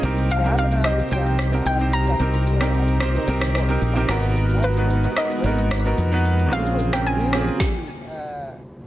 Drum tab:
SH |xxxxxxxxxxxxxxxx|xxxxxxxxxxxxxxxx|xxxxxxxxxxxxxxxx|xxxxxxxx--------|
SD |------r---r-----|---r--r--rr---r-|------r---r-----|---r--r-o-------|
BD |----------------|----------------|----------------|--------o-------|